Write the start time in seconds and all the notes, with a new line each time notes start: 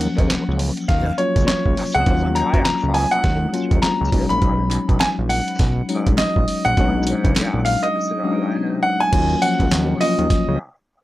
Already playing: F3 F#3 A#3 C#4 F#5
0.01 closed hi-hat
0.18 D#2, kick, closed hi-hat
0.30 C#2, snare, clap, closed hi-hat
0.48 C#2
0.59 open hi-hat
0.77 closed hi-hat
0.88 D#2 F5, kick, snare, closed hi-hat
1.18 F#3 A#3 C#4 F4 C#5, closed hi-hat
1.36 C#2, kick, closed hi-hat
1.47 C#5, snare, clap, closed hi-hat
1.66 C#2, kick
1.77 open hi-hat
1.95 C#2 F#5, closed hi-hat
2.06 D#2 F#3 A#3 C#4 F4, kick, closed hi-hat
2.35 A#5, closed hi-hat
2.54 F#2, kick, closed hi-hat
2.64 C#2 A#5, snare, clap, closed hi-hat
2.83 C#2
2.94 G#5, open hi-hat
3.11 F#5, closed hi-hat
3.24 D#2, kick, snare, closed hi-hat
3.53 F#3 A#3 C#4 F4, closed hi-hat
3.71 D#2, kick, closed hi-hat
3.82 A#5, snare, clap, closed hi-hat
4.01 C#2
4.12 B1 F#3 G#3 C#4 D#4, kick, open hi-hat
4.29 A#1 B5, closed hi-hat
4.42 B1, kick, closed hi-hat
4.71 clap, closed hi-hat, tambourine
4.89 B1, kick, closed hi-hat
5.00 G#5, snare, clap, closed hi-hat, tambourine
5.18 A#1
5.29 F#5, open hi-hat, tambourine
5.48 closed hi-hat
5.59 B1, kick, snare, closed hi-hat, tambourine
5.89 F#3 G#3 C#4 D#4, closed hi-hat, tambourine
6.07 A#1, kick, closed hi-hat
6.18 A#1 D#5, snare, clap, closed hi-hat, tambourine
6.36 A#1, kick
6.48 open hi-hat, tambourine
6.65 A#1 F#5, closed hi-hat
6.77 B1 F#3 G#3 C#4 D4, kick, closed hi-hat
6.84 D#4
7.07 closed hi-hat, tambourine
7.24 C#2, kick, closed hi-hat
7.36 A#1, snare, clap, closed hi-hat, tambourine
7.54 A#1
7.65 F5, open hi-hat, tambourine
7.83 D#5, closed hi-hat
8.24 F#3 G#3 C#4 D4
8.31 D#4
8.83 F#5
9.00 G#5
9.12 D#2 F#3 A#3 C#4 F4, kick, closed hi-hat, crash
9.41 F3 F#3 A#3 C#4 F#5, closed hi-hat, tambourine
9.60 C#2, kick, closed hi-hat
9.71 D#2, snare, clap, closed hi-hat, tambourine
10.00 F3 A#3 C#4 F4 D#5, open hi-hat, tambourine
10.07 F#3
10.19 D#2, closed hi-hat
10.30 kick, snare, closed hi-hat, tambourine
10.48 C#2